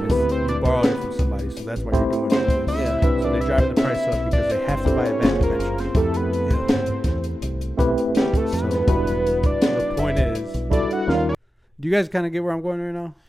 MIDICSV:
0, 0, Header, 1, 6, 480
1, 0, Start_track
1, 0, Tempo, 731707
1, 64, Time_signature, 4, 2, 24, 8
1, 7444, End_track
2, 0, Start_track
2, 0, Title_t, "Analog synth lead"
2, 0, Program_c, 0, 81
2, 0, Note_on_c, 0, 69, 85
2, 79, Note_on_c, 0, 71, 96
2, 89, Note_off_c, 0, 69, 0
2, 199, Note_off_c, 0, 71, 0
2, 208, Note_on_c, 0, 72, 92
2, 304, Note_off_c, 0, 72, 0
2, 320, Note_on_c, 0, 74, 86
2, 374, Note_off_c, 0, 74, 0
2, 448, Note_on_c, 0, 71, 79
2, 893, Note_off_c, 0, 71, 0
2, 1519, Note_on_c, 0, 72, 104
2, 1735, Note_off_c, 0, 72, 0
2, 1760, Note_on_c, 0, 76, 108
2, 2127, Note_on_c, 0, 74, 98
2, 2137, Note_off_c, 0, 76, 0
2, 2234, Note_on_c, 0, 76, 100
2, 2244, Note_off_c, 0, 74, 0
2, 2357, Note_off_c, 0, 76, 0
2, 2362, Note_on_c, 0, 72, 89
2, 2410, Note_off_c, 0, 72, 0
2, 2476, Note_on_c, 0, 76, 111
2, 2812, Note_off_c, 0, 76, 0
2, 2840, Note_on_c, 0, 74, 101
2, 2960, Note_on_c, 0, 72, 91
2, 2970, Note_off_c, 0, 74, 0
2, 3324, Note_on_c, 0, 73, 95
2, 3334, Note_off_c, 0, 72, 0
2, 3558, Note_off_c, 0, 73, 0
2, 3565, Note_on_c, 0, 70, 78
2, 3803, Note_on_c, 0, 72, 87
2, 3813, Note_off_c, 0, 70, 0
2, 3922, Note_on_c, 0, 69, 88
2, 3931, Note_off_c, 0, 72, 0
2, 4044, Note_on_c, 0, 71, 95
2, 4054, Note_off_c, 0, 69, 0
2, 4288, Note_on_c, 0, 72, 91
2, 4298, Note_off_c, 0, 71, 0
2, 4760, Note_off_c, 0, 72, 0
2, 5359, Note_on_c, 0, 67, 80
2, 5491, Note_on_c, 0, 69, 74
2, 5501, Note_off_c, 0, 67, 0
2, 5593, Note_off_c, 0, 69, 0
2, 5601, Note_on_c, 0, 71, 96
2, 6206, Note_on_c, 0, 74, 95
2, 6216, Note_off_c, 0, 71, 0
2, 6554, Note_on_c, 0, 76, 85
2, 6564, Note_off_c, 0, 74, 0
2, 6789, Note_off_c, 0, 76, 0
2, 7039, Note_on_c, 0, 74, 92
2, 7168, Note_on_c, 0, 78, 104
2, 7177, Note_off_c, 0, 74, 0
2, 7275, Note_on_c, 0, 77, 103
2, 7285, Note_off_c, 0, 78, 0
2, 7397, Note_off_c, 0, 77, 0
2, 7406, Note_on_c, 0, 75, 87
2, 7444, Note_off_c, 0, 75, 0
2, 7444, End_track
3, 0, Start_track
3, 0, Title_t, "Tine electric piano"
3, 0, Program_c, 1, 4
3, 0, Control_c, 1, 64, 127
3, 0, Note_on_c, 1, 55, 68
3, 0, Note_on_c, 1, 61, 61
3, 0, Note_on_c, 1, 63, 55
3, 0, Note_on_c, 1, 65, 58
3, 0, Note_on_c, 1, 70, 73
3, 59, Note_on_c, 1, 57, 66
3, 62, Note_on_c, 1, 60, 63
3, 64, Note_on_c, 1, 64, 61
3, 68, Note_on_c, 1, 67, 62
3, 72, Note_on_c, 1, 71, 74
3, 73, Control_c, 1, 64, 0
3, 74, Note_off_c, 1, 61, 0
3, 76, Note_off_c, 1, 63, 0
3, 78, Note_off_c, 1, 65, 0
3, 79, Note_off_c, 1, 55, 0
3, 79, Note_off_c, 1, 70, 0
3, 180, Control_c, 1, 64, 127
3, 884, Note_off_c, 1, 57, 0
3, 885, Note_off_c, 1, 60, 0
3, 887, Note_off_c, 1, 64, 0
3, 888, Note_off_c, 1, 67, 0
3, 891, Note_off_c, 1, 71, 0
3, 1259, Note_on_c, 1, 57, 89
3, 1262, Note_on_c, 1, 60, 79
3, 1267, Note_on_c, 1, 64, 82
3, 1270, Note_on_c, 1, 67, 76
3, 1274, Note_on_c, 1, 72, 94
3, 1881, Note_off_c, 1, 57, 0
3, 1882, Note_off_c, 1, 60, 0
3, 1885, Note_off_c, 1, 64, 0
3, 1886, Note_off_c, 1, 67, 0
3, 1888, Note_off_c, 1, 72, 0
3, 1980, Note_on_c, 1, 60, 67
3, 1983, Note_on_c, 1, 62, 66
3, 1988, Note_on_c, 1, 64, 62
3, 1989, Note_on_c, 1, 67, 58
3, 1992, Control_c, 1, 64, 0
3, 1994, Note_on_c, 1, 71, 81
3, 2116, Control_c, 1, 64, 127
3, 2805, Note_off_c, 1, 60, 0
3, 2806, Note_off_c, 1, 62, 0
3, 2809, Note_off_c, 1, 64, 0
3, 2809, Note_off_c, 1, 67, 0
3, 2811, Note_off_c, 1, 71, 0
3, 3178, Note_on_c, 1, 60, 71
3, 3182, Note_on_c, 1, 62, 64
3, 3184, Note_on_c, 1, 64, 67
3, 3189, Note_on_c, 1, 67, 70
3, 3192, Note_on_c, 1, 69, 77
3, 3418, Note_on_c, 1, 58, 71
3, 3421, Note_off_c, 1, 60, 0
3, 3422, Note_on_c, 1, 61, 63
3, 3423, Note_off_c, 1, 62, 0
3, 3424, Note_off_c, 1, 64, 0
3, 3424, Note_on_c, 1, 65, 64
3, 3426, Note_off_c, 1, 67, 0
3, 3428, Note_off_c, 1, 69, 0
3, 3429, Note_on_c, 1, 68, 62
3, 3431, Note_on_c, 1, 72, 78
3, 3433, Control_c, 1, 64, 0
3, 3538, Control_c, 1, 64, 127
3, 3834, Note_off_c, 1, 58, 0
3, 3836, Note_off_c, 1, 61, 0
3, 3837, Note_off_c, 1, 65, 0
3, 3839, Note_off_c, 1, 68, 0
3, 3840, Note_off_c, 1, 72, 0
3, 3901, Note_on_c, 1, 57, 74
3, 3905, Note_on_c, 1, 60, 63
3, 3908, Note_on_c, 1, 64, 63
3, 3912, Control_c, 1, 64, 0
3, 3912, Note_on_c, 1, 67, 70
3, 3915, Note_on_c, 1, 69, 75
3, 4010, Control_c, 1, 64, 127
3, 4725, Note_off_c, 1, 57, 0
3, 4727, Note_off_c, 1, 60, 0
3, 4729, Note_off_c, 1, 64, 0
3, 4731, Note_off_c, 1, 67, 0
3, 4732, Note_off_c, 1, 69, 0
3, 5100, Note_on_c, 1, 57, 86
3, 5102, Note_on_c, 1, 60, 80
3, 5107, Note_on_c, 1, 64, 81
3, 5110, Note_on_c, 1, 67, 81
3, 5112, Note_on_c, 1, 71, 96
3, 5721, Note_off_c, 1, 57, 0
3, 5722, Note_off_c, 1, 60, 0
3, 5725, Note_off_c, 1, 64, 0
3, 5726, Note_off_c, 1, 67, 0
3, 5727, Note_off_c, 1, 71, 0
3, 5821, Note_on_c, 1, 55, 71
3, 5824, Note_on_c, 1, 62, 64
3, 5827, Note_on_c, 1, 64, 67
3, 5829, Note_on_c, 1, 66, 71
3, 5831, Control_c, 1, 64, 0
3, 5834, Note_on_c, 1, 71, 76
3, 5935, Control_c, 1, 64, 127
3, 6645, Note_off_c, 1, 55, 0
3, 6647, Note_off_c, 1, 62, 0
3, 6648, Note_off_c, 1, 64, 0
3, 6649, Note_off_c, 1, 66, 0
3, 6651, Note_off_c, 1, 71, 0
3, 7020, Note_on_c, 1, 55, 70
3, 7023, Note_on_c, 1, 62, 65
3, 7027, Note_on_c, 1, 64, 73
3, 7031, Note_on_c, 1, 66, 68
3, 7034, Note_on_c, 1, 69, 82
3, 7261, Note_on_c, 1, 54, 58
3, 7262, Note_off_c, 1, 55, 0
3, 7263, Note_off_c, 1, 62, 0
3, 7265, Note_off_c, 1, 64, 0
3, 7265, Note_on_c, 1, 61, 63
3, 7267, Note_off_c, 1, 66, 0
3, 7268, Note_on_c, 1, 63, 66
3, 7269, Note_off_c, 1, 69, 0
3, 7272, Control_c, 1, 64, 0
3, 7272, Note_on_c, 1, 65, 64
3, 7275, Note_on_c, 1, 70, 78
3, 7304, Note_on_c, 1, 55, 76
3, 7308, Note_off_c, 1, 54, 0
3, 7396, Control_c, 1, 64, 127
3, 7444, Note_off_c, 1, 55, 0
3, 7444, Note_off_c, 1, 61, 0
3, 7444, Note_off_c, 1, 63, 0
3, 7444, Note_off_c, 1, 65, 0
3, 7444, Note_off_c, 1, 70, 0
3, 7444, End_track
4, 0, Start_track
4, 0, Title_t, "Fingered electric bass"
4, 0, Program_c, 2, 33
4, 66, Note_on_c, 2, 38, 97
4, 442, Note_off_c, 2, 38, 0
4, 785, Note_on_c, 2, 36, 91
4, 973, Note_off_c, 2, 36, 0
4, 1159, Note_on_c, 2, 33, 86
4, 1345, Note_off_c, 2, 33, 0
4, 1750, Note_on_c, 2, 37, 90
4, 1936, Note_off_c, 2, 37, 0
4, 1987, Note_on_c, 2, 36, 106
4, 2363, Note_off_c, 2, 36, 0
4, 2708, Note_on_c, 2, 35, 91
4, 2895, Note_off_c, 2, 35, 0
4, 3076, Note_on_c, 2, 31, 93
4, 3263, Note_off_c, 2, 31, 0
4, 3428, Note_on_c, 2, 30, 94
4, 3615, Note_off_c, 2, 30, 0
4, 3668, Note_on_c, 2, 30, 95
4, 3855, Note_off_c, 2, 30, 0
4, 3905, Note_on_c, 2, 41, 103
4, 4282, Note_off_c, 2, 41, 0
4, 4624, Note_on_c, 2, 40, 82
4, 4812, Note_off_c, 2, 40, 0
4, 4874, Note_on_c, 2, 36, 95
4, 5059, Note_off_c, 2, 36, 0
4, 5113, Note_on_c, 2, 35, 101
4, 5210, Note_off_c, 2, 35, 0
4, 5594, Note_on_c, 2, 41, 91
4, 5779, Note_off_c, 2, 41, 0
4, 5826, Note_on_c, 2, 28, 112
4, 6202, Note_off_c, 2, 28, 0
4, 6549, Note_on_c, 2, 30, 95
4, 6736, Note_off_c, 2, 30, 0
4, 6917, Note_on_c, 2, 35, 90
4, 7103, Note_off_c, 2, 35, 0
4, 7268, Note_on_c, 2, 39, 111
4, 7444, Note_off_c, 2, 39, 0
4, 7444, End_track
5, 0, Start_track
5, 0, Title_t, "Muted fingered electric bass strokes"
5, 680, Note_on_c, 9, 29, 45
5, 745, Note_off_c, 9, 29, 0
5, 1033, Note_on_c, 9, 29, 42
5, 1098, Note_off_c, 9, 29, 0
5, 2598, Note_on_c, 9, 29, 46
5, 2664, Note_off_c, 9, 29, 0
5, 2950, Note_on_c, 9, 29, 44
5, 3016, Note_off_c, 9, 29, 0
5, 4519, Note_on_c, 9, 29, 47
5, 4584, Note_off_c, 9, 29, 0
5, 6437, Note_on_c, 9, 29, 49
5, 6503, Note_off_c, 9, 29, 0
5, 6789, Note_on_c, 9, 29, 48
5, 6855, Note_off_c, 9, 29, 0
5, 7444, End_track
6, 0, Start_track
6, 0, Title_t, "Drums"
6, 63, Note_on_c, 9, 42, 65
6, 64, Note_on_c, 9, 36, 101
6, 129, Note_off_c, 9, 42, 0
6, 130, Note_off_c, 9, 36, 0
6, 192, Note_on_c, 9, 42, 46
6, 257, Note_off_c, 9, 42, 0
6, 317, Note_on_c, 9, 42, 48
6, 382, Note_off_c, 9, 42, 0
6, 428, Note_on_c, 9, 42, 46
6, 430, Note_on_c, 9, 36, 93
6, 494, Note_off_c, 9, 42, 0
6, 496, Note_off_c, 9, 36, 0
6, 546, Note_on_c, 9, 42, 85
6, 551, Note_on_c, 9, 38, 110
6, 612, Note_off_c, 9, 42, 0
6, 616, Note_off_c, 9, 38, 0
6, 664, Note_on_c, 9, 42, 44
6, 730, Note_off_c, 9, 42, 0
6, 780, Note_on_c, 9, 42, 70
6, 782, Note_on_c, 9, 36, 85
6, 846, Note_off_c, 9, 42, 0
6, 847, Note_off_c, 9, 36, 0
6, 910, Note_on_c, 9, 42, 44
6, 976, Note_off_c, 9, 42, 0
6, 1028, Note_on_c, 9, 42, 78
6, 1093, Note_off_c, 9, 42, 0
6, 1154, Note_on_c, 9, 42, 48
6, 1220, Note_off_c, 9, 42, 0
6, 1269, Note_on_c, 9, 36, 80
6, 1276, Note_on_c, 9, 42, 55
6, 1335, Note_off_c, 9, 36, 0
6, 1342, Note_off_c, 9, 42, 0
6, 1395, Note_on_c, 9, 42, 45
6, 1461, Note_off_c, 9, 42, 0
6, 1508, Note_on_c, 9, 42, 68
6, 1522, Note_on_c, 9, 38, 99
6, 1573, Note_off_c, 9, 42, 0
6, 1588, Note_off_c, 9, 38, 0
6, 1630, Note_on_c, 9, 36, 86
6, 1639, Note_on_c, 9, 42, 48
6, 1695, Note_off_c, 9, 36, 0
6, 1705, Note_off_c, 9, 42, 0
6, 1757, Note_on_c, 9, 46, 52
6, 1822, Note_off_c, 9, 46, 0
6, 1876, Note_on_c, 9, 42, 48
6, 1941, Note_off_c, 9, 42, 0
6, 1983, Note_on_c, 9, 42, 65
6, 1984, Note_on_c, 9, 36, 107
6, 2049, Note_off_c, 9, 36, 0
6, 2049, Note_off_c, 9, 42, 0
6, 2112, Note_on_c, 9, 42, 47
6, 2177, Note_off_c, 9, 42, 0
6, 2239, Note_on_c, 9, 42, 55
6, 2305, Note_off_c, 9, 42, 0
6, 2349, Note_on_c, 9, 42, 46
6, 2351, Note_on_c, 9, 36, 96
6, 2415, Note_off_c, 9, 42, 0
6, 2416, Note_off_c, 9, 36, 0
6, 2470, Note_on_c, 9, 42, 77
6, 2474, Note_on_c, 9, 38, 113
6, 2535, Note_off_c, 9, 42, 0
6, 2540, Note_off_c, 9, 38, 0
6, 2587, Note_on_c, 9, 42, 41
6, 2653, Note_off_c, 9, 42, 0
6, 2702, Note_on_c, 9, 42, 70
6, 2717, Note_on_c, 9, 38, 36
6, 2767, Note_off_c, 9, 42, 0
6, 2783, Note_off_c, 9, 38, 0
6, 2829, Note_on_c, 9, 42, 45
6, 2841, Note_on_c, 9, 36, 76
6, 2895, Note_off_c, 9, 42, 0
6, 2907, Note_off_c, 9, 36, 0
6, 2950, Note_on_c, 9, 42, 79
6, 3015, Note_off_c, 9, 42, 0
6, 3074, Note_on_c, 9, 42, 49
6, 3139, Note_off_c, 9, 42, 0
6, 3188, Note_on_c, 9, 36, 75
6, 3197, Note_on_c, 9, 42, 52
6, 3254, Note_off_c, 9, 36, 0
6, 3262, Note_off_c, 9, 42, 0
6, 3316, Note_on_c, 9, 42, 48
6, 3381, Note_off_c, 9, 42, 0
6, 3427, Note_on_c, 9, 42, 70
6, 3441, Note_on_c, 9, 38, 95
6, 3493, Note_off_c, 9, 42, 0
6, 3507, Note_off_c, 9, 38, 0
6, 3548, Note_on_c, 9, 36, 81
6, 3559, Note_on_c, 9, 42, 49
6, 3614, Note_off_c, 9, 36, 0
6, 3624, Note_off_c, 9, 42, 0
6, 3674, Note_on_c, 9, 42, 79
6, 3740, Note_off_c, 9, 42, 0
6, 3794, Note_on_c, 9, 42, 49
6, 3802, Note_on_c, 9, 38, 35
6, 3859, Note_off_c, 9, 42, 0
6, 3868, Note_off_c, 9, 38, 0
6, 3901, Note_on_c, 9, 42, 59
6, 3902, Note_on_c, 9, 36, 108
6, 3967, Note_off_c, 9, 42, 0
6, 3968, Note_off_c, 9, 36, 0
6, 4028, Note_on_c, 9, 42, 48
6, 4094, Note_off_c, 9, 42, 0
6, 4154, Note_on_c, 9, 42, 49
6, 4220, Note_off_c, 9, 42, 0
6, 4266, Note_on_c, 9, 42, 46
6, 4269, Note_on_c, 9, 36, 90
6, 4332, Note_off_c, 9, 42, 0
6, 4334, Note_off_c, 9, 36, 0
6, 4385, Note_on_c, 9, 42, 79
6, 4390, Note_on_c, 9, 38, 122
6, 4451, Note_off_c, 9, 42, 0
6, 4455, Note_off_c, 9, 38, 0
6, 4501, Note_on_c, 9, 42, 46
6, 4567, Note_off_c, 9, 42, 0
6, 4618, Note_on_c, 9, 42, 75
6, 4621, Note_on_c, 9, 36, 86
6, 4634, Note_on_c, 9, 38, 33
6, 4684, Note_off_c, 9, 42, 0
6, 4686, Note_off_c, 9, 36, 0
6, 4699, Note_off_c, 9, 38, 0
6, 4748, Note_on_c, 9, 42, 45
6, 4813, Note_off_c, 9, 42, 0
6, 4869, Note_on_c, 9, 42, 77
6, 4934, Note_off_c, 9, 42, 0
6, 4994, Note_on_c, 9, 42, 49
6, 5059, Note_off_c, 9, 42, 0
6, 5109, Note_on_c, 9, 36, 83
6, 5117, Note_on_c, 9, 42, 58
6, 5174, Note_off_c, 9, 36, 0
6, 5183, Note_off_c, 9, 42, 0
6, 5233, Note_on_c, 9, 42, 48
6, 5299, Note_off_c, 9, 42, 0
6, 5345, Note_on_c, 9, 42, 71
6, 5359, Note_on_c, 9, 38, 91
6, 5411, Note_off_c, 9, 42, 0
6, 5425, Note_off_c, 9, 38, 0
6, 5468, Note_on_c, 9, 36, 86
6, 5477, Note_on_c, 9, 42, 47
6, 5534, Note_off_c, 9, 36, 0
6, 5542, Note_off_c, 9, 42, 0
6, 5592, Note_on_c, 9, 42, 77
6, 5658, Note_off_c, 9, 42, 0
6, 5713, Note_on_c, 9, 42, 49
6, 5721, Note_on_c, 9, 38, 35
6, 5778, Note_off_c, 9, 42, 0
6, 5787, Note_off_c, 9, 38, 0
6, 5823, Note_on_c, 9, 36, 115
6, 5823, Note_on_c, 9, 42, 65
6, 5889, Note_off_c, 9, 36, 0
6, 5889, Note_off_c, 9, 42, 0
6, 5952, Note_on_c, 9, 42, 47
6, 6017, Note_off_c, 9, 42, 0
6, 6078, Note_on_c, 9, 42, 54
6, 6144, Note_off_c, 9, 42, 0
6, 6188, Note_on_c, 9, 42, 48
6, 6191, Note_on_c, 9, 36, 101
6, 6254, Note_off_c, 9, 42, 0
6, 6256, Note_off_c, 9, 36, 0
6, 6308, Note_on_c, 9, 42, 84
6, 6312, Note_on_c, 9, 38, 109
6, 6374, Note_off_c, 9, 42, 0
6, 6378, Note_off_c, 9, 38, 0
6, 6427, Note_on_c, 9, 42, 45
6, 6492, Note_off_c, 9, 42, 0
6, 6542, Note_on_c, 9, 42, 69
6, 6608, Note_off_c, 9, 42, 0
6, 6669, Note_on_c, 9, 42, 48
6, 6681, Note_on_c, 9, 36, 84
6, 6735, Note_off_c, 9, 42, 0
6, 6747, Note_off_c, 9, 36, 0
6, 6790, Note_on_c, 9, 42, 79
6, 6856, Note_off_c, 9, 42, 0
6, 6915, Note_on_c, 9, 42, 46
6, 6980, Note_off_c, 9, 42, 0
6, 7029, Note_on_c, 9, 36, 75
6, 7037, Note_on_c, 9, 42, 61
6, 7095, Note_off_c, 9, 36, 0
6, 7103, Note_off_c, 9, 42, 0
6, 7155, Note_on_c, 9, 42, 45
6, 7221, Note_off_c, 9, 42, 0
6, 7279, Note_on_c, 9, 38, 55
6, 7345, Note_off_c, 9, 38, 0
6, 7444, End_track
0, 0, End_of_file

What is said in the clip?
It's you borrowed it from somebody, so that's why you're doing all this. Yeah. So they're driving the price up because they have to buy it back eventually. Yeah. So the point is, do you guys kind of get where I'm going right now?